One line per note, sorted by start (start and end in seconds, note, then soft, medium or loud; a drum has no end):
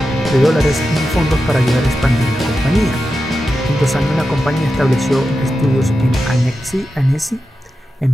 0.00 0.16 C2 medium
0.00 0.58 C3 loud
0.00 0.59 G3 loud
0.00 0.60 C4 loud
0.24 0.38 C2 medium
0.24 snare loud
0.42 0.56 A#2 medium
0.42 snare loud
0.60 0.85 D#2 medium
0.60 0.77 D#3 medium
0.60 0.78 A#3 medium
0.60 0.78 D#4 loud
0.60 kick loud
0.60 crash loud
0.77 0.95 D#3 medium
0.77 0.96 A#3 medium
0.77 0.96 D#4 medium
0.77 open hi-hat medium
0.94 1.07 D#2 medium
0.94 1.13 D#3 medium
0.94 1.13 A#3 medium
0.94 1.14 D#4 medium
0.94 snare loud
0.94 open hi-hat medium
1.13 1.26 D#2 medium
1.13 1.30 D#3 loud
1.13 1.30 A#3 loud
1.13 1.32 D#4 loud
1.13 kick medium
1.13 open hi-hat medium
1.31 1.44 D#2 medium
1.31 1.48 D#3 medium
1.31 1.49 A#3 medium
1.31 1.50 D#4 medium
1.31 kick loud
1.31 open hi-hat medium
1.49 1.61 D#2 medium
1.49 1.66 D#3 medium
1.49 1.66 A#3 loud
1.49 1.68 D#4 medium
1.49 open hi-hat medium
1.66 1.79 D#2 medium
1.66 1.83 D#3 medium
1.66 1.84 A#3 medium
1.66 1.85 D#4 loud
1.66 snare loud
1.66 open hi-hat medium
1.84 1.97 D#2 medium
1.84 2.01 D#3 medium
1.84 2.02 A#3 medium
1.84 2.02 D#4 loud
1.84 kick medium
1.84 open hi-hat medium
2.02 2.28 D#2 medium
2.02 2.20 D#3 medium
2.02 2.20 A#3 loud
2.02 2.21 D#4 loud
2.02 kick loud
2.02 open hi-hat medium
2.21 2.38 D#3 medium
2.21 2.39 A#3 medium
2.21 2.39 D#4 medium
2.21 open hi-hat medium
2.38 2.51 D#2 medium
2.38 2.56 D#3 medium
2.38 2.57 A#3 medium
2.38 2.57 D#4 loud
2.38 snare loud
2.38 open hi-hat medium
2.57 2.70 D#2 medium
2.57 2.73 D#3 medium
2.57 2.73 A#3 loud
2.57 2.74 D#4 medium
2.57 kick medium
2.57 open hi-hat medium
2.74 2.88 D#2 medium
2.74 2.92 D#3 medium
2.74 2.92 A#3 medium
2.74 2.93 D#4 medium
2.74 kick loud
2.74 open hi-hat medium
2.93 3.06 D#2 medium
2.93 3.10 D#3 medium
2.93 3.10 A#3 medium
2.93 3.11 D#4 medium
2.93 open hi-hat medium
3.10 3.23 D#2 medium
3.10 3.28 D#3 medium
3.10 3.28 A#3 medium
3.10 3.29 D#4 medium
3.10 snare medium
3.29 3.42 D#2 medium
3.29 3.45 D#3 medium
3.29 3.47 A#3 medium
3.29 3.47 D#4 medium
3.29 snare medium
3.46 6.06 C2 medium
3.46 6.13 C3 medium
3.46 6.16 G3 medium
3.46 kick medium
3.46 crash medium
3.50 6.17 C4 loud
3.66 kick medium
3.66 crash soft
3.84 crash soft
4.02 kick medium
4.02 crash soft
4.20 crash soft
4.38 kick medium
4.38 crash soft
4.56 crash soft
4.74 kick medium
4.74 crash soft
4.92 crash medium
5.11 snare medium
5.28 high tom medium
5.45 high tom medium
5.64 mid tom medium
5.82 mid tom medium
6.00 floor tom medium
6.14 6.30 C2 medium
6.14 6.30 C3 medium
6.14 6.32 G3 medium
6.14 6.32 C4 loud
6.14 kick loud
6.14 snare medium
6.14 crash loud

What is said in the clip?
de dólares en fondos para ayudar a expandir la compañía. En dos años la compañía estableció estudios en Annecy, Annecy en